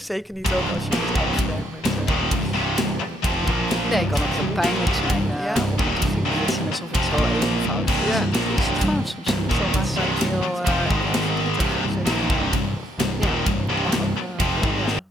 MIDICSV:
0, 0, Header, 1, 6, 480
1, 0, Start_track
1, 0, Key_signature, -3, "minor"
1, 0, Tempo, 464756
1, 475, Time_signature, 4, 2, 24, 8
1, 15483, End_track
2, 0, Start_track
2, 0, Title_t, "Distorted electric guitar"
2, 0, Program_c, 0, 30
2, 464, Note_on_c, 0, 36, 86
2, 470, Note_on_c, 0, 43, 92
2, 478, Note_on_c, 0, 48, 95
2, 692, Note_off_c, 0, 36, 0
2, 701, Note_off_c, 0, 43, 0
2, 705, Note_on_c, 0, 36, 67
2, 709, Note_off_c, 0, 48, 0
2, 713, Note_on_c, 0, 43, 71
2, 901, Note_off_c, 0, 36, 0
2, 905, Note_off_c, 0, 43, 0
2, 947, Note_on_c, 0, 46, 100
2, 950, Note_on_c, 0, 53, 99
2, 954, Note_on_c, 0, 58, 107
2, 1177, Note_off_c, 0, 46, 0
2, 1181, Note_on_c, 0, 36, 97
2, 1183, Note_off_c, 0, 53, 0
2, 1186, Note_off_c, 0, 58, 0
2, 1187, Note_on_c, 0, 43, 93
2, 1192, Note_on_c, 0, 48, 101
2, 1416, Note_off_c, 0, 36, 0
2, 1418, Note_off_c, 0, 43, 0
2, 1425, Note_off_c, 0, 48, 0
2, 1428, Note_on_c, 0, 36, 73
2, 1430, Note_on_c, 0, 43, 77
2, 1621, Note_off_c, 0, 36, 0
2, 1622, Note_off_c, 0, 43, 0
2, 1901, Note_on_c, 0, 36, 53
2, 1906, Note_on_c, 0, 43, 64
2, 2097, Note_off_c, 0, 36, 0
2, 2099, Note_off_c, 0, 43, 0
2, 2142, Note_on_c, 0, 39, 89
2, 2148, Note_on_c, 0, 46, 90
2, 2153, Note_on_c, 0, 51, 112
2, 2376, Note_off_c, 0, 39, 0
2, 2380, Note_on_c, 0, 36, 60
2, 2381, Note_off_c, 0, 46, 0
2, 2383, Note_off_c, 0, 51, 0
2, 2385, Note_on_c, 0, 43, 70
2, 2576, Note_off_c, 0, 36, 0
2, 2578, Note_off_c, 0, 43, 0
2, 2618, Note_on_c, 0, 36, 86
2, 2624, Note_on_c, 0, 43, 83
2, 2627, Note_on_c, 0, 48, 102
2, 2847, Note_off_c, 0, 36, 0
2, 2848, Note_off_c, 0, 43, 0
2, 2859, Note_on_c, 0, 36, 65
2, 2860, Note_off_c, 0, 48, 0
2, 2860, Note_on_c, 0, 43, 70
2, 3055, Note_off_c, 0, 36, 0
2, 3055, Note_off_c, 0, 43, 0
2, 3332, Note_on_c, 0, 41, 89
2, 3339, Note_on_c, 0, 48, 102
2, 3339, Note_on_c, 0, 53, 98
2, 3567, Note_off_c, 0, 41, 0
2, 3567, Note_off_c, 0, 53, 0
2, 3571, Note_on_c, 0, 46, 94
2, 3575, Note_off_c, 0, 48, 0
2, 3579, Note_on_c, 0, 53, 107
2, 3583, Note_on_c, 0, 58, 99
2, 4050, Note_off_c, 0, 46, 0
2, 4053, Note_off_c, 0, 53, 0
2, 4054, Note_on_c, 0, 36, 62
2, 4056, Note_off_c, 0, 58, 0
2, 4058, Note_on_c, 0, 43, 67
2, 4251, Note_off_c, 0, 36, 0
2, 4253, Note_off_c, 0, 43, 0
2, 4291, Note_on_c, 0, 36, 80
2, 4293, Note_on_c, 0, 43, 85
2, 4300, Note_on_c, 0, 48, 88
2, 4526, Note_off_c, 0, 36, 0
2, 4531, Note_off_c, 0, 43, 0
2, 4534, Note_off_c, 0, 48, 0
2, 4539, Note_on_c, 0, 36, 59
2, 4544, Note_on_c, 0, 43, 66
2, 4733, Note_off_c, 0, 36, 0
2, 4735, Note_off_c, 0, 43, 0
2, 4775, Note_on_c, 0, 46, 99
2, 4782, Note_on_c, 0, 53, 99
2, 4783, Note_on_c, 0, 58, 109
2, 5011, Note_off_c, 0, 46, 0
2, 5015, Note_off_c, 0, 53, 0
2, 5015, Note_off_c, 0, 58, 0
2, 5017, Note_on_c, 0, 36, 88
2, 5023, Note_on_c, 0, 43, 85
2, 5027, Note_on_c, 0, 48, 85
2, 5245, Note_off_c, 0, 36, 0
2, 5249, Note_off_c, 0, 43, 0
2, 5257, Note_off_c, 0, 48, 0
2, 5257, Note_on_c, 0, 36, 62
2, 5262, Note_on_c, 0, 43, 82
2, 5451, Note_off_c, 0, 36, 0
2, 5453, Note_off_c, 0, 43, 0
2, 5742, Note_on_c, 0, 36, 67
2, 5745, Note_on_c, 0, 43, 69
2, 5934, Note_off_c, 0, 36, 0
2, 5935, Note_off_c, 0, 43, 0
2, 5973, Note_on_c, 0, 39, 97
2, 5976, Note_on_c, 0, 46, 90
2, 5979, Note_on_c, 0, 51, 103
2, 6210, Note_off_c, 0, 39, 0
2, 6211, Note_off_c, 0, 46, 0
2, 6212, Note_off_c, 0, 51, 0
2, 6214, Note_on_c, 0, 36, 67
2, 6217, Note_on_c, 0, 43, 59
2, 6409, Note_off_c, 0, 36, 0
2, 6411, Note_off_c, 0, 43, 0
2, 6457, Note_on_c, 0, 36, 86
2, 6460, Note_on_c, 0, 43, 85
2, 6469, Note_on_c, 0, 48, 94
2, 6684, Note_off_c, 0, 36, 0
2, 6687, Note_off_c, 0, 43, 0
2, 6696, Note_on_c, 0, 36, 64
2, 6697, Note_off_c, 0, 48, 0
2, 6700, Note_on_c, 0, 43, 78
2, 6890, Note_off_c, 0, 36, 0
2, 6892, Note_off_c, 0, 43, 0
2, 7172, Note_on_c, 0, 41, 84
2, 7176, Note_on_c, 0, 48, 102
2, 7183, Note_on_c, 0, 53, 117
2, 7403, Note_off_c, 0, 53, 0
2, 7408, Note_off_c, 0, 41, 0
2, 7411, Note_off_c, 0, 48, 0
2, 7412, Note_on_c, 0, 46, 94
2, 7415, Note_on_c, 0, 53, 94
2, 7421, Note_on_c, 0, 58, 100
2, 7889, Note_off_c, 0, 46, 0
2, 7890, Note_off_c, 0, 53, 0
2, 7893, Note_off_c, 0, 58, 0
2, 7900, Note_on_c, 0, 36, 69
2, 7906, Note_on_c, 0, 43, 68
2, 8092, Note_off_c, 0, 36, 0
2, 8094, Note_off_c, 0, 43, 0
2, 8132, Note_on_c, 0, 36, 84
2, 8138, Note_on_c, 0, 43, 90
2, 8141, Note_on_c, 0, 48, 102
2, 8359, Note_off_c, 0, 36, 0
2, 8362, Note_off_c, 0, 43, 0
2, 8371, Note_on_c, 0, 36, 60
2, 8373, Note_off_c, 0, 48, 0
2, 8375, Note_on_c, 0, 43, 62
2, 8567, Note_off_c, 0, 36, 0
2, 8569, Note_off_c, 0, 43, 0
2, 8607, Note_on_c, 0, 46, 102
2, 8607, Note_on_c, 0, 53, 100
2, 8612, Note_on_c, 0, 58, 113
2, 8843, Note_off_c, 0, 46, 0
2, 8846, Note_off_c, 0, 53, 0
2, 8847, Note_on_c, 0, 36, 84
2, 8848, Note_off_c, 0, 58, 0
2, 8851, Note_on_c, 0, 43, 92
2, 8859, Note_on_c, 0, 48, 98
2, 9081, Note_off_c, 0, 36, 0
2, 9088, Note_off_c, 0, 43, 0
2, 9092, Note_off_c, 0, 48, 0
2, 9093, Note_on_c, 0, 36, 64
2, 9099, Note_on_c, 0, 43, 70
2, 9289, Note_off_c, 0, 36, 0
2, 9291, Note_off_c, 0, 43, 0
2, 9571, Note_on_c, 0, 36, 61
2, 9574, Note_on_c, 0, 43, 67
2, 9768, Note_off_c, 0, 36, 0
2, 9769, Note_off_c, 0, 43, 0
2, 9804, Note_on_c, 0, 39, 85
2, 9812, Note_on_c, 0, 46, 97
2, 9816, Note_on_c, 0, 51, 102
2, 10045, Note_off_c, 0, 39, 0
2, 10049, Note_off_c, 0, 46, 0
2, 10051, Note_off_c, 0, 51, 0
2, 10051, Note_on_c, 0, 36, 52
2, 10055, Note_on_c, 0, 43, 61
2, 10248, Note_off_c, 0, 36, 0
2, 10250, Note_off_c, 0, 43, 0
2, 10291, Note_on_c, 0, 36, 86
2, 10296, Note_on_c, 0, 43, 91
2, 10299, Note_on_c, 0, 48, 98
2, 10515, Note_off_c, 0, 36, 0
2, 10523, Note_off_c, 0, 43, 0
2, 10528, Note_on_c, 0, 36, 78
2, 10533, Note_off_c, 0, 48, 0
2, 10535, Note_on_c, 0, 43, 66
2, 10727, Note_off_c, 0, 36, 0
2, 10730, Note_off_c, 0, 43, 0
2, 11013, Note_on_c, 0, 41, 104
2, 11021, Note_on_c, 0, 48, 99
2, 11024, Note_on_c, 0, 53, 108
2, 11249, Note_off_c, 0, 41, 0
2, 11253, Note_on_c, 0, 44, 87
2, 11255, Note_off_c, 0, 48, 0
2, 11256, Note_off_c, 0, 53, 0
2, 11260, Note_on_c, 0, 51, 93
2, 11265, Note_on_c, 0, 56, 102
2, 11969, Note_off_c, 0, 44, 0
2, 11972, Note_off_c, 0, 51, 0
2, 11974, Note_on_c, 0, 36, 90
2, 11976, Note_on_c, 0, 43, 82
2, 11978, Note_off_c, 0, 56, 0
2, 11984, Note_on_c, 0, 48, 104
2, 12199, Note_off_c, 0, 36, 0
2, 12203, Note_off_c, 0, 43, 0
2, 12212, Note_on_c, 0, 36, 60
2, 12215, Note_on_c, 0, 43, 71
2, 12217, Note_off_c, 0, 48, 0
2, 12410, Note_off_c, 0, 36, 0
2, 12412, Note_off_c, 0, 43, 0
2, 12452, Note_on_c, 0, 46, 95
2, 12455, Note_on_c, 0, 53, 96
2, 12464, Note_on_c, 0, 58, 118
2, 12687, Note_off_c, 0, 46, 0
2, 12691, Note_on_c, 0, 36, 76
2, 12693, Note_off_c, 0, 53, 0
2, 12698, Note_off_c, 0, 58, 0
2, 12701, Note_on_c, 0, 43, 87
2, 12702, Note_on_c, 0, 48, 99
2, 12927, Note_off_c, 0, 36, 0
2, 12931, Note_off_c, 0, 43, 0
2, 12937, Note_off_c, 0, 48, 0
2, 12940, Note_on_c, 0, 36, 68
2, 12944, Note_on_c, 0, 43, 73
2, 13135, Note_off_c, 0, 36, 0
2, 13137, Note_off_c, 0, 43, 0
2, 13423, Note_on_c, 0, 36, 62
2, 13427, Note_on_c, 0, 43, 74
2, 13618, Note_off_c, 0, 36, 0
2, 13620, Note_off_c, 0, 43, 0
2, 13656, Note_on_c, 0, 39, 102
2, 13660, Note_on_c, 0, 46, 99
2, 13663, Note_on_c, 0, 51, 104
2, 13896, Note_off_c, 0, 39, 0
2, 13898, Note_off_c, 0, 46, 0
2, 13899, Note_off_c, 0, 51, 0
2, 13905, Note_on_c, 0, 36, 51
2, 13909, Note_on_c, 0, 43, 61
2, 14100, Note_off_c, 0, 36, 0
2, 14102, Note_off_c, 0, 43, 0
2, 14142, Note_on_c, 0, 36, 81
2, 14149, Note_on_c, 0, 43, 88
2, 14157, Note_on_c, 0, 48, 87
2, 14371, Note_off_c, 0, 36, 0
2, 14375, Note_off_c, 0, 43, 0
2, 14383, Note_on_c, 0, 36, 69
2, 14388, Note_off_c, 0, 48, 0
2, 14388, Note_on_c, 0, 43, 78
2, 14580, Note_off_c, 0, 36, 0
2, 14583, Note_off_c, 0, 43, 0
2, 14873, Note_on_c, 0, 41, 105
2, 14878, Note_on_c, 0, 48, 104
2, 14885, Note_on_c, 0, 53, 100
2, 15121, Note_off_c, 0, 41, 0
2, 15121, Note_on_c, 0, 44, 89
2, 15127, Note_off_c, 0, 48, 0
2, 15127, Note_on_c, 0, 51, 108
2, 15131, Note_off_c, 0, 53, 0
2, 15131, Note_on_c, 0, 56, 108
2, 15483, Note_off_c, 0, 44, 0
2, 15483, Note_off_c, 0, 51, 0
2, 15483, Note_off_c, 0, 56, 0
2, 15483, End_track
3, 0, Start_track
3, 0, Title_t, "Picked electric bass"
3, 0, Program_c, 1, 34
3, 475, Note_on_c, 1, 24, 85
3, 698, Note_off_c, 1, 24, 0
3, 717, Note_on_c, 1, 24, 78
3, 938, Note_off_c, 1, 24, 0
3, 955, Note_on_c, 1, 34, 80
3, 1177, Note_off_c, 1, 34, 0
3, 1195, Note_on_c, 1, 24, 86
3, 1416, Note_off_c, 1, 24, 0
3, 1430, Note_on_c, 1, 24, 66
3, 1653, Note_off_c, 1, 24, 0
3, 1910, Note_on_c, 1, 24, 81
3, 2133, Note_off_c, 1, 24, 0
3, 2153, Note_on_c, 1, 27, 99
3, 2374, Note_off_c, 1, 27, 0
3, 2389, Note_on_c, 1, 24, 66
3, 2611, Note_off_c, 1, 24, 0
3, 2629, Note_on_c, 1, 24, 84
3, 2851, Note_off_c, 1, 24, 0
3, 2870, Note_on_c, 1, 24, 71
3, 3091, Note_off_c, 1, 24, 0
3, 3349, Note_on_c, 1, 29, 84
3, 3570, Note_off_c, 1, 29, 0
3, 3591, Note_on_c, 1, 34, 110
3, 4034, Note_off_c, 1, 34, 0
3, 4067, Note_on_c, 1, 24, 89
3, 4288, Note_off_c, 1, 24, 0
3, 4306, Note_on_c, 1, 24, 85
3, 4528, Note_off_c, 1, 24, 0
3, 4546, Note_on_c, 1, 24, 76
3, 4768, Note_off_c, 1, 24, 0
3, 4779, Note_on_c, 1, 34, 80
3, 5004, Note_off_c, 1, 34, 0
3, 5027, Note_on_c, 1, 24, 91
3, 5248, Note_off_c, 1, 24, 0
3, 5266, Note_on_c, 1, 24, 67
3, 5487, Note_off_c, 1, 24, 0
3, 5740, Note_on_c, 1, 24, 87
3, 5964, Note_off_c, 1, 24, 0
3, 5985, Note_on_c, 1, 27, 93
3, 6206, Note_off_c, 1, 27, 0
3, 6222, Note_on_c, 1, 24, 66
3, 6444, Note_off_c, 1, 24, 0
3, 6463, Note_on_c, 1, 24, 89
3, 6685, Note_off_c, 1, 24, 0
3, 6692, Note_on_c, 1, 24, 75
3, 6919, Note_off_c, 1, 24, 0
3, 7177, Note_on_c, 1, 29, 90
3, 7401, Note_off_c, 1, 29, 0
3, 7421, Note_on_c, 1, 34, 99
3, 7867, Note_off_c, 1, 34, 0
3, 7903, Note_on_c, 1, 24, 85
3, 8125, Note_off_c, 1, 24, 0
3, 8136, Note_on_c, 1, 24, 81
3, 8361, Note_off_c, 1, 24, 0
3, 8381, Note_on_c, 1, 24, 75
3, 8603, Note_off_c, 1, 24, 0
3, 8625, Note_on_c, 1, 34, 88
3, 8846, Note_off_c, 1, 34, 0
3, 8861, Note_on_c, 1, 24, 88
3, 9083, Note_off_c, 1, 24, 0
3, 9104, Note_on_c, 1, 24, 74
3, 9325, Note_off_c, 1, 24, 0
3, 9582, Note_on_c, 1, 24, 88
3, 9805, Note_off_c, 1, 24, 0
3, 9819, Note_on_c, 1, 27, 90
3, 10043, Note_off_c, 1, 27, 0
3, 10058, Note_on_c, 1, 24, 69
3, 10283, Note_off_c, 1, 24, 0
3, 10292, Note_on_c, 1, 24, 90
3, 10519, Note_off_c, 1, 24, 0
3, 10533, Note_on_c, 1, 24, 69
3, 10760, Note_off_c, 1, 24, 0
3, 11021, Note_on_c, 1, 29, 89
3, 11245, Note_off_c, 1, 29, 0
3, 11261, Note_on_c, 1, 32, 101
3, 11942, Note_off_c, 1, 32, 0
3, 11985, Note_on_c, 1, 24, 85
3, 12208, Note_off_c, 1, 24, 0
3, 12214, Note_on_c, 1, 24, 87
3, 12442, Note_off_c, 1, 24, 0
3, 12452, Note_on_c, 1, 34, 93
3, 12682, Note_off_c, 1, 34, 0
3, 12699, Note_on_c, 1, 24, 102
3, 12926, Note_off_c, 1, 24, 0
3, 12940, Note_on_c, 1, 24, 71
3, 13167, Note_off_c, 1, 24, 0
3, 13410, Note_on_c, 1, 24, 85
3, 13642, Note_off_c, 1, 24, 0
3, 13665, Note_on_c, 1, 27, 95
3, 13891, Note_off_c, 1, 27, 0
3, 13906, Note_on_c, 1, 24, 77
3, 14129, Note_off_c, 1, 24, 0
3, 14135, Note_on_c, 1, 24, 92
3, 14367, Note_off_c, 1, 24, 0
3, 14383, Note_on_c, 1, 24, 76
3, 14611, Note_off_c, 1, 24, 0
3, 14869, Note_on_c, 1, 29, 86
3, 15096, Note_off_c, 1, 29, 0
3, 15112, Note_on_c, 1, 32, 106
3, 15483, Note_off_c, 1, 32, 0
3, 15483, End_track
4, 0, Start_track
4, 0, Title_t, "Muted distorted electric guitar strokes"
4, 3094, Note_on_c, 9, 29, 52
4, 3197, Note_off_c, 9, 29, 0
4, 6942, Note_on_c, 9, 29, 55
4, 7045, Note_off_c, 9, 29, 0
4, 10771, Note_on_c, 9, 29, 62
4, 10874, Note_off_c, 9, 29, 0
4, 14638, Note_on_c, 9, 29, 52
4, 14742, Note_off_c, 9, 29, 0
4, 15483, End_track
5, 0, Start_track
5, 0, Title_t, "Muted picked electric bass strokes"
5, 3105, Note_on_c, 9, 29, 42
5, 3208, Note_off_c, 9, 29, 0
5, 6938, Note_on_c, 9, 29, 42
5, 7041, Note_off_c, 9, 29, 0
5, 10772, Note_on_c, 9, 29, 41
5, 10875, Note_off_c, 9, 29, 0
5, 14626, Note_on_c, 9, 29, 39
5, 14729, Note_off_c, 9, 29, 0
5, 15483, End_track
6, 0, Start_track
6, 0, Title_t, "Drums"
6, 476, Note_on_c, 9, 36, 110
6, 477, Note_on_c, 9, 53, 66
6, 579, Note_off_c, 9, 36, 0
6, 580, Note_off_c, 9, 53, 0
6, 954, Note_on_c, 9, 53, 73
6, 961, Note_on_c, 9, 38, 118
6, 1058, Note_off_c, 9, 53, 0
6, 1064, Note_off_c, 9, 38, 0
6, 1193, Note_on_c, 9, 36, 119
6, 1297, Note_off_c, 9, 36, 0
6, 1432, Note_on_c, 9, 36, 90
6, 1433, Note_on_c, 9, 53, 71
6, 1535, Note_off_c, 9, 36, 0
6, 1536, Note_off_c, 9, 53, 0
6, 1913, Note_on_c, 9, 53, 73
6, 1919, Note_on_c, 9, 38, 97
6, 2016, Note_off_c, 9, 53, 0
6, 2022, Note_off_c, 9, 38, 0
6, 2152, Note_on_c, 9, 36, 102
6, 2255, Note_off_c, 9, 36, 0
6, 2389, Note_on_c, 9, 36, 90
6, 2390, Note_on_c, 9, 53, 77
6, 2492, Note_off_c, 9, 36, 0
6, 2493, Note_off_c, 9, 53, 0
6, 2868, Note_on_c, 9, 53, 73
6, 2875, Note_on_c, 9, 38, 114
6, 2972, Note_off_c, 9, 53, 0
6, 2978, Note_off_c, 9, 38, 0
6, 3350, Note_on_c, 9, 36, 109
6, 3354, Note_on_c, 9, 53, 66
6, 3453, Note_off_c, 9, 36, 0
6, 3457, Note_off_c, 9, 53, 0
6, 3589, Note_on_c, 9, 36, 94
6, 3693, Note_off_c, 9, 36, 0
6, 3831, Note_on_c, 9, 53, 66
6, 3837, Note_on_c, 9, 38, 110
6, 3934, Note_off_c, 9, 53, 0
6, 3940, Note_off_c, 9, 38, 0
6, 4308, Note_on_c, 9, 36, 116
6, 4308, Note_on_c, 9, 53, 72
6, 4411, Note_off_c, 9, 53, 0
6, 4412, Note_off_c, 9, 36, 0
6, 4789, Note_on_c, 9, 53, 71
6, 4795, Note_on_c, 9, 38, 107
6, 4892, Note_off_c, 9, 53, 0
6, 4898, Note_off_c, 9, 38, 0
6, 5029, Note_on_c, 9, 36, 113
6, 5132, Note_off_c, 9, 36, 0
6, 5264, Note_on_c, 9, 53, 76
6, 5266, Note_on_c, 9, 36, 86
6, 5367, Note_off_c, 9, 53, 0
6, 5370, Note_off_c, 9, 36, 0
6, 5745, Note_on_c, 9, 53, 77
6, 5751, Note_on_c, 9, 38, 105
6, 5848, Note_off_c, 9, 53, 0
6, 5854, Note_off_c, 9, 38, 0
6, 5983, Note_on_c, 9, 36, 106
6, 6086, Note_off_c, 9, 36, 0
6, 6215, Note_on_c, 9, 53, 78
6, 6223, Note_on_c, 9, 36, 93
6, 6319, Note_off_c, 9, 53, 0
6, 6326, Note_off_c, 9, 36, 0
6, 6694, Note_on_c, 9, 53, 71
6, 6700, Note_on_c, 9, 38, 118
6, 6798, Note_off_c, 9, 53, 0
6, 6804, Note_off_c, 9, 38, 0
6, 7172, Note_on_c, 9, 53, 69
6, 7179, Note_on_c, 9, 36, 99
6, 7276, Note_off_c, 9, 53, 0
6, 7282, Note_off_c, 9, 36, 0
6, 7419, Note_on_c, 9, 36, 95
6, 7523, Note_off_c, 9, 36, 0
6, 7662, Note_on_c, 9, 53, 65
6, 7668, Note_on_c, 9, 38, 116
6, 7765, Note_off_c, 9, 53, 0
6, 7771, Note_off_c, 9, 38, 0
6, 8137, Note_on_c, 9, 49, 92
6, 8140, Note_on_c, 9, 36, 99
6, 8241, Note_off_c, 9, 49, 0
6, 8243, Note_off_c, 9, 36, 0
6, 8618, Note_on_c, 9, 53, 72
6, 8624, Note_on_c, 9, 38, 121
6, 8721, Note_off_c, 9, 53, 0
6, 8727, Note_off_c, 9, 38, 0
6, 8863, Note_on_c, 9, 36, 114
6, 8966, Note_off_c, 9, 36, 0
6, 9102, Note_on_c, 9, 36, 82
6, 9102, Note_on_c, 9, 53, 73
6, 9206, Note_off_c, 9, 36, 0
6, 9206, Note_off_c, 9, 53, 0
6, 9586, Note_on_c, 9, 53, 70
6, 9592, Note_on_c, 9, 38, 118
6, 9689, Note_off_c, 9, 53, 0
6, 9695, Note_off_c, 9, 38, 0
6, 9823, Note_on_c, 9, 36, 95
6, 9926, Note_off_c, 9, 36, 0
6, 10057, Note_on_c, 9, 53, 82
6, 10061, Note_on_c, 9, 36, 94
6, 10160, Note_off_c, 9, 53, 0
6, 10164, Note_off_c, 9, 36, 0
6, 10543, Note_on_c, 9, 53, 76
6, 10550, Note_on_c, 9, 38, 106
6, 10647, Note_off_c, 9, 53, 0
6, 10653, Note_off_c, 9, 38, 0
6, 11016, Note_on_c, 9, 53, 66
6, 11021, Note_on_c, 9, 36, 104
6, 11119, Note_off_c, 9, 53, 0
6, 11124, Note_off_c, 9, 36, 0
6, 11263, Note_on_c, 9, 36, 105
6, 11366, Note_off_c, 9, 36, 0
6, 11505, Note_on_c, 9, 53, 69
6, 11511, Note_on_c, 9, 38, 101
6, 11608, Note_off_c, 9, 53, 0
6, 11615, Note_off_c, 9, 38, 0
6, 11983, Note_on_c, 9, 36, 110
6, 11985, Note_on_c, 9, 53, 74
6, 12086, Note_off_c, 9, 36, 0
6, 12089, Note_off_c, 9, 53, 0
6, 12461, Note_on_c, 9, 53, 72
6, 12468, Note_on_c, 9, 38, 125
6, 12565, Note_off_c, 9, 53, 0
6, 12571, Note_off_c, 9, 38, 0
6, 12703, Note_on_c, 9, 36, 115
6, 12806, Note_off_c, 9, 36, 0
6, 12943, Note_on_c, 9, 36, 85
6, 12943, Note_on_c, 9, 53, 70
6, 13046, Note_off_c, 9, 36, 0
6, 13046, Note_off_c, 9, 53, 0
6, 13424, Note_on_c, 9, 53, 71
6, 13430, Note_on_c, 9, 38, 101
6, 13527, Note_off_c, 9, 53, 0
6, 13533, Note_off_c, 9, 38, 0
6, 13667, Note_on_c, 9, 36, 104
6, 13770, Note_off_c, 9, 36, 0
6, 13904, Note_on_c, 9, 53, 70
6, 13907, Note_on_c, 9, 36, 99
6, 14008, Note_off_c, 9, 53, 0
6, 14010, Note_off_c, 9, 36, 0
6, 14379, Note_on_c, 9, 53, 76
6, 14385, Note_on_c, 9, 38, 104
6, 14482, Note_off_c, 9, 53, 0
6, 14489, Note_off_c, 9, 38, 0
6, 14870, Note_on_c, 9, 53, 71
6, 14872, Note_on_c, 9, 36, 97
6, 14973, Note_off_c, 9, 53, 0
6, 14975, Note_off_c, 9, 36, 0
6, 15114, Note_on_c, 9, 36, 97
6, 15217, Note_off_c, 9, 36, 0
6, 15364, Note_on_c, 9, 38, 64
6, 15467, Note_off_c, 9, 38, 0
6, 15483, End_track
0, 0, End_of_file